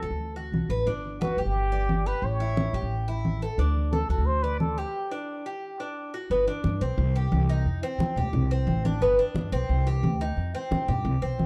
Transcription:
0.00 0.10 D2 medium
0.00 0.15 A4 loud
0.00 0.35 A4 medium
0.00 high conga soft
0.10 0.51 D2 medium
0.20 high conga soft
0.36 0.69 F#4 medium
0.36 high conga soft
0.52 0.68 B1 medium
0.52 high conga medium
0.69 0.85 A1 medium
0.69 0.87 B4 medium
0.69 high conga soft
0.86 1.35 G1 medium
0.86 1.20 D4 medium
0.86 high conga soft
1.05 high conga soft
1.21 1.40 F#4 medium
1.21 1.38 B4 medium
1.21 high conga medium
1.37 1.45 G1 medium
1.37 1.71 G4 medium
1.37 2.08 G4 medium
1.37 high conga soft
1.45 2.10 G1 medium
1.56 high conga soft
1.72 2.05 D5 medium
1.72 high conga soft
1.89 high conga medium
2.06 2.39 G4 medium
2.06 2.26 B4 medium
2.06 high conga soft
2.22 2.71 A1 medium
2.22 2.92 C#5 medium
2.22 high conga soft
2.40 2.73 E4 medium
2.40 high conga soft
2.57 high conga medium
2.73 2.81 A1 medium
2.73 3.07 G4 medium
2.73 high conga soft
2.82 3.47 A1 medium
2.92 high conga soft
3.08 3.41 E4 medium
3.08 high conga soft
3.25 high conga medium
3.42 3.58 A4 medium
3.42 high conga soft
3.58 4.07 D2 medium
3.58 3.92 D4 medium
3.58 high conga soft
3.76 high conga soft
3.93 4.08 A4 loud
3.93 4.09 A4 medium
3.93 high conga medium
4.09 4.17 D2 medium
4.09 4.43 F#4 medium
4.09 4.27 A4 medium
4.09 high conga soft
4.18 4.83 D2 medium
4.26 4.44 C5 loud
4.26 high conga soft
4.42 4.59 B4 loud
4.42 4.77 D5 medium
4.42 high conga soft
4.60 4.80 A4 medium
4.60 high conga medium
4.77 5.11 G4 medium
4.77 5.12 G4 medium
4.77 high conga soft
5.11 5.44 D4 medium
5.46 5.79 G4 medium
5.80 6.13 D4 medium
6.14 6.30 F#4 medium
6.30 6.46 G1 medium
6.30 6.47 B3 medium
6.30 high conga soft
6.47 6.80 D4 medium
6.47 high conga soft
6.64 6.80 G2 medium
6.64 high conga medium
6.81 6.97 B1 loud
6.81 7.14 C4 medium
6.81 high conga soft
6.98 7.30 C2 loud
6.98 high conga soft
7.15 7.48 G4 medium
7.15 high conga soft
7.32 7.64 C2 loud
7.32 high conga medium
7.49 7.82 D#4 medium
7.65 7.82 F2 medium
7.65 high conga soft
7.83 8.16 C4 medium
7.83 high conga soft
7.99 8.15 F3 loud
7.99 high conga medium
8.16 8.33 D2 medium
8.16 8.50 G4 medium
8.16 high conga soft
8.16 low conga medium
8.33 8.66 C2 loud
8.33 high conga soft
8.33 low conga medium
8.51 8.84 C4 medium
8.51 high conga soft
8.67 9.00 A1 loud
8.67 high conga medium
8.85 9.01 D4 medium
8.85 high conga medium
9.01 9.17 G1 medium
9.01 9.18 B3 medium
9.01 high conga soft
9.19 9.52 D4 medium
9.19 high conga soft
9.34 9.51 G2 loud
9.34 high conga medium
9.52 9.69 B1 loud
9.52 9.85 C4 medium
9.52 high conga soft
9.69 10.02 C2 loud
9.69 high conga soft
9.87 10.20 G4 medium
9.87 high conga soft
10.03 10.36 D2 loud
10.03 high conga medium
10.21 10.54 D#4 medium
10.37 10.53 F2 medium
10.37 high conga soft
10.55 10.88 C4 medium
10.55 high conga soft
10.71 10.87 F3 loud
10.71 high conga medium
10.88 11.04 G2 medium
10.88 11.21 G4 medium
10.88 high conga soft
10.88 low conga medium
11.05 11.21 C2 loud
11.05 high conga soft
11.22 11.37 B1 medium
11.22 11.45 C4 medium
11.22 high conga soft
11.39 11.45 A1 medium
11.39 high conga medium

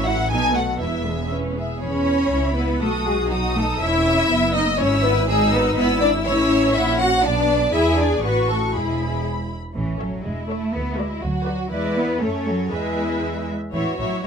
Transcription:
0.00 0.29 A1 medium
0.00 0.29 A2 medium
0.05 0.30 F#3 medium
0.05 0.30 E4 soft
0.05 0.30 F#4 medium
0.05 0.30 E5 medium
0.05 0.31 F#5 medium
0.30 0.80 B1 medium
0.30 0.80 B2 medium
0.30 0.52 B3 medium
0.30 0.53 D#4 medium
0.30 0.54 A4 soft
0.30 0.54 B4 soft
0.30 0.55 G#5 medium
0.54 0.80 A3 soft
0.54 0.78 B3 soft
0.54 0.81 F#4 soft
0.54 0.81 A4 soft
0.54 0.81 F#5 medium
0.80 1.61 E1 soft
0.80 1.61 E2 soft
0.80 1.04 B3 soft
0.80 1.04 E4 soft
0.80 1.05 B4 soft
0.80 1.31 E5 soft
1.05 1.31 G#3 soft
1.05 1.31 B3 soft
1.05 1.31 G#4 soft
1.05 1.31 E5 soft
1.30 1.54 C#4 soft
1.30 1.57 B4 soft
1.56 1.81 B3 soft
1.56 1.82 G#4 soft
1.56 1.83 E5 soft
1.82 2.29 E2 medium
1.82 2.52 C#4 medium
1.82 2.52 C#5 medium
1.82 2.78 B5 soft
2.32 2.81 C#2 soft
2.32 2.78 E4 medium
2.57 2.81 B3 medium
2.57 2.81 B4 medium
2.81 3.81 B1 medium
2.81 3.06 A3 medium
2.81 3.30 F#4 medium
2.81 3.06 A4 medium
2.81 3.30 D#6 medium
3.06 3.14 G#3 medium
3.06 3.31 G#4 medium
3.30 3.39 F#3 medium
3.30 3.81 D#4 medium
3.30 3.56 F#4 medium
3.30 3.81 D#6 medium
3.56 3.64 A3 medium
3.56 3.81 A4 medium
3.81 4.30 E1 medium
3.81 4.30 C#4 medium
3.81 4.54 E4 medium
3.81 4.54 E5 medium
3.81 4.79 E6 medium
4.31 4.79 F#1 medium
4.31 4.80 B3 medium
4.55 4.63 D#4 medium
4.55 4.79 D#5 medium
4.79 5.77 G#1 medium
4.79 5.04 C#4 medium
4.79 5.29 E4 medium
4.79 5.04 C#5 medium
4.79 5.28 E6 medium
5.04 5.13 B3 medium
5.04 5.29 B4 loud
5.29 5.53 G#3 medium
5.29 5.77 D#4 medium
5.29 5.53 G#4 medium
5.29 5.77 E6 medium
5.53 5.62 B3 medium
5.53 5.76 B4 medium
5.77 6.25 G#1 medium
5.77 6.02 B3 medium
5.77 6.75 E4 medium
5.77 6.01 B4 loud
5.77 6.26 E6 medium
6.00 6.10 D4 medium
6.00 6.08 D5 medium
6.25 6.75 A1 medium
6.25 6.74 C#4 medium
6.25 6.73 C#5 loud
6.25 6.74 E6 medium
6.74 7.24 A#1 medium
6.74 7.23 C#4 medium
6.74 6.99 E4 medium
6.74 6.99 E5 medium
6.74 7.24 F#5 medium
6.99 7.24 F#4 medium
6.99 7.23 F#5 loud
7.24 7.73 B1 medium
7.24 7.72 B3 medium
7.24 7.73 D4 medium
7.24 7.73 D5 loud
7.24 7.73 A5 medium
7.73 8.19 E2 medium
7.73 7.97 E4 medium
7.73 8.22 G#4 medium
7.73 7.98 E5 medium
7.73 8.20 G#5 soft
7.98 8.23 D4 medium
7.98 8.23 D5 medium
8.22 8.74 A1 medium
8.22 8.47 B3 medium
8.22 8.74 F#4 medium
8.22 8.48 B4 medium
8.22 8.74 C#6 medium
8.48 8.74 A3 medium
8.48 8.74 A4 medium
8.73 9.55 E1 medium
8.73 9.24 G#3 medium
8.73 9.51 E4 soft
8.73 9.24 G#4 medium
8.73 9.56 B5 soft
9.75 10.14 A1 medium
9.75 9.98 E3 medium
9.75 10.22 C#4 soft
9.99 10.24 F#3 soft
9.99 10.18 A4 soft
9.99 10.18 C#5 soft
9.99 10.19 E5 soft
10.24 10.64 E1 soft
10.24 10.49 G#3 medium
10.24 11.21 E4 soft
10.49 10.73 A3 medium
10.49 10.67 A4 soft
10.49 10.67 C#5 soft
10.49 10.68 E5 soft
10.73 11.13 D2 medium
10.73 10.98 B3 medium
10.97 11.22 G#3 medium
10.97 11.16 F#4 soft
10.97 11.16 B4 soft
10.97 11.17 D5 soft
11.22 11.62 D2 medium
11.22 11.72 F#3 medium
11.22 11.72 F#4 medium
11.46 11.65 F#4 soft
11.46 11.65 B4 soft
11.46 11.65 D5 soft
11.70 12.18 E2 medium
11.70 11.96 G#3 medium
11.70 12.17 E4 soft
11.70 12.20 E4 medium
11.70 12.17 B4 soft
11.70 12.18 D5 soft
11.97 12.22 B3 medium
12.20 12.72 F#2 soft
12.20 12.47 A3 medium
12.20 12.70 C#4 medium
12.20 12.72 A4 soft
12.20 12.72 C#5 soft
12.46 12.72 F#3 medium
12.72 13.53 E2 soft
12.72 13.47 G#3 medium
12.72 13.53 E4 soft
12.72 13.47 G#4 soft
12.72 13.53 B4 soft
12.72 13.54 E5 soft
13.74 13.82 A1 soft
13.74 13.97 E3 medium
13.74 13.98 E4 soft
13.74 14.20 F#4 soft
13.74 13.98 C#5 soft
13.74 13.97 E5 soft
13.98 14.07 A1 soft
13.98 14.23 F#3 soft
13.98 14.22 E4 soft
13.98 14.23 C#5 soft
13.98 14.23 E5 soft
14.23 14.27 E4 soft

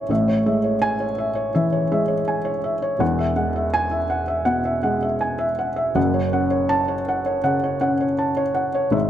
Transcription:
0.00 0.12 E3 medium
0.00 0.12 G#3 medium
0.00 0.12 C#5 medium
0.00 0.11 E5 medium
0.00 0.12 G#5 medium
0.09 1.51 A1 medium
0.09 1.51 A2 medium
0.09 0.39 E5 medium
0.28 0.57 C#5 medium
0.46 1.04 G#3 soft
0.46 0.75 E5 medium
0.64 0.93 C#5 medium
0.82 1.11 G#5 medium
1.00 1.29 C#5 medium
1.18 1.48 E5 medium
1.35 1.65 C#5 medium
1.55 2.13 E3 medium
1.55 1.84 E5 medium
1.72 2.02 C#5 medium
1.92 2.50 G#3 medium
1.92 2.21 E5 medium
2.08 2.38 C#5 medium
2.28 2.57 G#5 medium
2.45 2.75 C#5 medium
2.64 2.94 E5 medium
2.82 3.01 C#5 medium
2.99 4.43 E1 medium
2.99 4.43 E2 medium
2.99 3.30 F#5 medium
3.19 3.48 E5 medium
3.36 3.96 G#3 medium
3.36 3.66 F#5 medium
3.56 3.85 E5 medium
3.74 4.03 G#5 medium
3.91 4.21 E5 medium
4.10 4.40 F#5 medium
4.28 4.58 E5 medium
4.45 5.06 B2 medium
4.45 4.76 F#5 medium
4.65 4.95 E5 medium
4.83 5.44 G#3 medium
4.83 5.13 F#5 medium
5.03 5.33 E5 medium
5.21 5.51 G#5 medium
5.39 5.69 E5 medium
5.59 5.89 F#5 medium
5.76 5.96 E5 medium
5.95 7.41 F#1 medium
5.95 7.41 F#2 medium
5.95 6.26 F#5 medium
6.14 6.44 C#5 medium
6.33 6.93 C#4 medium
6.33 6.63 F#5 medium
6.50 6.81 C#5 medium
6.69 7.00 A5 medium
6.88 7.19 C#5 medium
7.08 7.38 F#5 medium
7.26 7.56 C#5 medium
7.44 8.04 C#3 medium
7.44 7.74 F#5 medium
7.64 7.94 C#5 medium
7.81 8.41 C#4 medium
7.81 8.12 F#5 medium
8.01 8.31 C#5 medium
8.19 8.49 A5 medium
8.37 8.67 C#5 medium
8.54 8.86 F#5 medium
8.75 8.94 C#5 medium
8.91 9.09 G#1 medium
8.91 9.09 G#2 medium
8.91 9.09 E5 medium

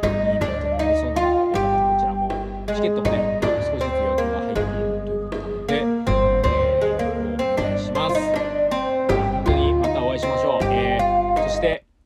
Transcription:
0.03 0.34 G1 medium
0.03 0.41 D#4 medium
0.03 0.43 D#5 medium
0.03 frame drum medium
0.41 1.34 D2 medium
0.41 0.79 D4 medium
0.41 0.50 D5 medium
0.41 frame drum medium
0.49 0.57 C5 medium
0.56 0.74 D5 medium
0.72 0.78 F5 medium
0.78 1.16 D#4 medium
0.78 1.19 D#5 medium
0.78 0.83 F5 medium
1.16 1.55 F4 medium
1.16 1.24 F5 medium
1.23 1.30 G5 medium
1.30 1.53 F5 medium
1.30 1.34 G5 medium
1.54 2.78 G1 medium
1.54 2.71 G4 medium
1.54 2.36 G5 medium
1.54 frame drum medium
2.30 frame drum medium
2.67 3.03 G#3 medium
2.67 3.07 G#4 medium
3.05 3.36 G1 medium
3.05 3.42 D#4 medium
3.05 3.14 D#5 medium
3.05 frame drum medium
3.12 3.21 D5 medium
3.19 3.44 D#5 medium
3.42 4.36 D2 medium
3.42 3.80 D4 medium
3.42 3.81 D5 medium
3.42 frame drum medium
3.80 4.20 C4 medium
3.80 4.16 C5 medium
4.16 4.55 A#3 medium
4.16 4.58 A#4 medium
4.16 4.21 C5 medium
4.55 5.80 G1 medium
4.55 5.68 G#3 medium
4.55 5.71 G#4 medium
4.55 frame drum medium
5.32 frame drum medium
5.69 6.08 A#3 medium
5.69 6.09 A#4 medium
6.07 6.38 G1 medium
6.07 6.42 C4 medium
6.07 6.47 C5 medium
6.07 frame drum medium
6.44 7.38 D2 medium
6.44 6.83 C4 medium
6.44 6.56 D5 medium
6.44 frame drum medium
6.55 6.64 C5 medium
6.63 6.73 A#4 medium
6.72 6.83 C5 medium
6.81 6.99 G#3 medium
6.81 7.02 G#4 medium
6.99 7.40 A#3 medium
6.99 7.40 A#4 medium
7.38 7.57 C4 medium
7.38 7.57 C5 medium
7.57 8.83 G1 medium
7.57 7.95 D4 medium
7.57 7.65 D5 medium
7.57 frame drum medium
7.64 7.72 D#5 medium
7.71 7.97 D5 medium
7.95 8.09 C4 medium
7.95 8.02 C5 medium
8.00 8.08 A#4 medium
8.07 8.14 F4 medium
8.07 8.18 C5 medium
8.15 8.34 D#4 medium
8.15 8.35 D#5 medium
8.34 8.71 D4 medium
8.34 8.41 D#5 medium
8.34 frame drum medium
8.40 8.72 D5 medium
8.71 9.07 C4 medium
8.71 9.12 C5 medium
9.09 9.41 G1 medium
9.09 9.45 G4 medium
9.09 9.48 G5 medium
9.09 frame drum medium
9.46 10.41 D2 medium
9.46 9.83 F4 medium
9.46 frame drum medium
9.78 9.88 F5 medium
9.84 10.22 D#4 medium
9.84 10.63 D#5 medium
10.23 10.61 C4 medium
10.60 11.73 G1 medium
10.60 10.99 G4 medium
10.60 11.01 G5 medium
10.60 frame drum medium
10.99 11.37 F4 medium
10.99 11.38 F5 medium
11.36 11.73 D#4 medium
11.36 11.73 D#5 medium
11.36 frame drum medium

